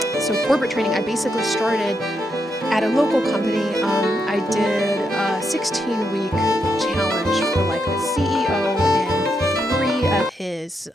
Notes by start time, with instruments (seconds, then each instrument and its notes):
Already playing: accordion E3 E4
0.00 steel-string acoustic guitar G3 B3 G4, fiddle B4
0.13 steel-string acoustic guitar D2 A2 D3 A3 D4 F#4, fiddle D5
0.30 steel-string acoustic guitar D3 A3 D4 F#4, fiddle D5
0.43 steel-string acoustic guitar D3 A3 D4 F#4, fiddle C5
0.61 steel-string acoustic guitar D3 A3 D4 F#4, fiddle B4
0.75 steel-string acoustic guitar D2 A2 D3 A3 D4 F#4, fiddle A4
0.93 steel-string acoustic guitar D3 A3 D4 F#4, fiddle B4
1.06 steel-string acoustic guitar D3 A3 D4 F#4, fiddle A4
1.23 steel-string acoustic guitar D3 A3 D4 F#4, fiddle A4
1.37 steel-string acoustic guitar E3 G3 B3 G4, accordion E3 E4, fiddle G4
1.54 steel-string acoustic guitar G3 B3 G4, fiddle A4
1.68 steel-string acoustic guitar E3 G3 B3 G4
1.86 steel-string acoustic guitar G3 B3 G4, fiddle B4
2.00 steel-string acoustic guitar E3 G3 B3 G4, fiddle G4
2.17 steel-string acoustic guitar G3 B3 G4, fiddle A4
2.30 steel-string acoustic guitar E3 G3 B3 G4, fiddle B4
2.48 steel-string acoustic guitar G3 B3 G4, fiddle B4
2.61 steel-string acoustic guitar E3 A3 C4 E4, fiddle A4
2.79 steel-string acoustic guitar A3 C4 E4, fiddle G4
2.92 steel-string acoustic guitar E3 A3 C4 E4, fiddle A4
3.10 steel-string acoustic guitar A3 C4 E4, fiddle C5
3.23 steel-string acoustic guitar E3 A3 C4 E4, fiddle D5
3.41 steel-string acoustic guitar A3 C4 E4, fiddle B4
3.53 steel-string acoustic guitar E3 A3 C4 E4, fiddle C5
3.72 steel-string acoustic guitar A3 C4 E4, fiddle B4
3.85 steel-string acoustic guitar D2 A2 D3 A3 D4 F#4, fiddle A4
4.02 steel-string acoustic guitar D3 A3 D4 F#4, fiddle F#4
4.16 steel-string acoustic guitar D3 A3 D4 F#4
4.34 steel-string acoustic guitar D3 A3 D4 F#4, fiddle A4
4.47 steel-string acoustic guitar D2 A2 D3 A3 D4 F#4, fiddle A4
4.64 steel-string acoustic guitar D3 A3 D4 F#4, fiddle C5
4.78 steel-string acoustic guitar D3 A3 D4 F#4, fiddle D5
4.96 steel-string acoustic guitar D3 A3 D4 F#4, fiddle A4
5.09 steel-string acoustic guitar E3 G3 B3 G4, fiddle G4
5.27 steel-string acoustic guitar G3 B3 G4, fiddle A4
5.40 steel-string acoustic guitar E3 G3 B3 G4, fiddle B4
5.58 steel-string acoustic guitar G3 B3 G4, fiddle A4
5.71 steel-string acoustic guitar E3 G3 B3 G4, fiddle G4
5.88 steel-string acoustic guitar G3 B3 G4, fiddle A4
6.01 steel-string acoustic guitar E3 G3 B3 G4, fiddle B4
6.19 steel-string acoustic guitar G3 B3 G4
6.32 steel-string acoustic guitar D2 A2 E3 A3 D4 F#4, fiddle A4, tin whistle A5, bodhran
6.49 steel-string acoustic guitar E3 A3 D4 F#4
6.62 steel-string acoustic guitar D2 A2 E3 A3 D4 F#4, fiddle A4, tin whistle A5, bodhran
6.80 steel-string acoustic guitar E3 A3 D4 F#4, fiddle C5, tin whistle C6
6.93 steel-string acoustic guitar E3 A3 D4 F#4, fiddle D5, tin whistle D6, bodhran
7.10 steel-string acoustic guitar E3 A3 D4 F#4, fiddle E5, bodhran
7.24 steel-string acoustic guitar D2 A2 E3 A3 D4 F#4, fiddle C5, tin whistle C6, bodhran
7.41 steel-string acoustic guitar E3 A3 D4 F#4, fiddle D5, tin whistle D6, bodhran
7.53 steel-string acoustic guitar E3 G3 B3 G4, fiddle B4, tin whistle B5 C6, bodhran
7.72 steel-string acoustic guitar G3 B3 G4, fiddle C5, tin whistle C6
7.85 steel-string acoustic guitar E3 G3 B3 G4, fiddle B4, tin whistle B5, bodhran
8.02 steel-string acoustic guitar G3 B3 G4, fiddle B4
8.07 tin whistle B5
8.16 steel-string acoustic guitar E3 G3 B3 G4, fiddle A4, tin whistle A5, bodhran
8.35 steel-string acoustic guitar G3 B3 G4, bodhran
8.46 steel-string acoustic guitar E3 G3 B3 G4, fiddle G4, tin whistle G5, bodhran
8.63 steel-string acoustic guitar B3 G4, fiddle B4, bodhran
8.68 steel-string acoustic guitar G3
8.76 steel-string acoustic guitar C3 E3, fiddle A4, bodhran
8.80 steel-string acoustic guitar G3 D4 G4, tin whistle A5
8.96 steel-string acoustic guitar G3 D4 G4
9.05 steel-string acoustic guitar C3, fiddle A4, tin whistle B5
9.09 steel-string acoustic guitar E3 G3 D4 G4, tin whistle A5, bodhran
9.25 steel-string acoustic guitar D4 G4, fiddle C5
9.30 steel-string acoustic guitar G3
9.38 steel-string acoustic guitar E3 G3, fiddle C5 D5, tin whistle D6, bodhran
9.42 steel-string acoustic guitar D4 G4
9.56 steel-string acoustic guitar D4 G4, fiddle E5, tin whistle E6, bodhran
9.60 steel-string acoustic guitar G3
9.69 steel-string acoustic guitar C3 E3 G3 D4 G4, fiddle C5, tin whistle C6, bodhran
9.87 steel-string acoustic guitar G3 D4 G4, fiddle D5, tin whistle D6, bodhran
10.00 steel-string acoustic guitar D2 A2 D3 A3 D4 F#4, fiddle B4, tin whistle B5, bodhran
10.18 steel-string acoustic guitar D3 A3 D4 F#4, fiddle C5, tin whistle C6, bodhran